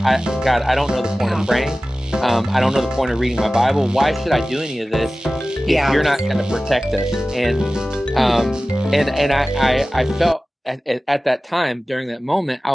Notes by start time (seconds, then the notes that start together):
0.10 E2, high conga
0.26 D2 E4 G4 C5, high conga, high timbale, low timbale, short guiro
0.42 C2, high timbale, short guiro
0.57 C2, high timbale, long guiro
0.88 E4 G4 C5, high conga, high timbale, short guiro
1.04 G2, high timbale, short guiro
1.20 G2, high timbale, long guiro
1.35 high conga
1.50 C2 E4 G4 A4, high conga, high timbale, low timbale, short guiro
1.66 high timbale, short guiro
1.82 C2, high timbale, long guiro
2.13 E4 G4 C5, high conga, high timbale, short guiro
2.29 G2, high timbale, short guiro
2.44 G2, high timbale, long guiro
2.60 high conga
2.75 C2 E4 G4 C5, high conga, high timbale, low timbale, short guiro
2.91 high timbale, short guiro
3.07 C2, high timbale, long guiro
3.37 E4 G4 C5, high conga, high timbale, short guiro
3.53 G2, high timbale, short guiro
3.69 G2, high timbale, long guiro
4.00 C2 E4 G4 C5, high conga, high timbale, low timbale, short guiro
4.16 high timbale, short guiro
4.32 C2 E4 G4 C5, low conga, high timbale, long guiro
4.93 C2 E4 G4 C5, low conga, high timbale, long guiro
5.25 C2 E4 G4 C5, low conga, high timbale, long guiro
5.41 G4
5.56 C2 A4, long guiro
5.87 E4 G4 C5, high conga, short guiro
6.03 short guiro
6.18 G2 C5, long guiro
6.34 E4 G4 C5, high conga
6.50 C2 E4 G4 A4, high conga, short guiro
6.65 E5, short guiro
6.81 G1 D5, long guiro
6.98 B4
7.12 D4 G4 A4 B4, high conga, short guiro
7.28 short guiro
7.44 D2 G4, long guiro
7.59 D4 G4 B4, high conga
7.74 G1 D4 G4 B4, high conga, short guiro
7.90 G4, short guiro
8.05 C2 A4, long guiro
8.37 C4 E4 G4, high conga, short guiro
8.53 short guiro
8.68 G2 C5, long guiro
8.84 C4 E4 A4
8.99 C2 C4 E4 G4, high conga, short guiro
9.16 E5, short guiro
9.31 G1 D5, long guiro
9.47 B4
9.62 B3 D4 G4 A4, high conga, short guiro
9.78 short guiro
9.93 D2 G4, long guiro
10.09 B3 D4 G4, high conga
10.24 G1 B3 D4 G4, high conga, short guiro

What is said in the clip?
I, God, I don't know the point Yeah. of praying. Um, I don't know the point of reading my Bible. Why should I do any of this if you're not going to protect us. And hmm. um and and I I, I felt at, at, that time during that moment, I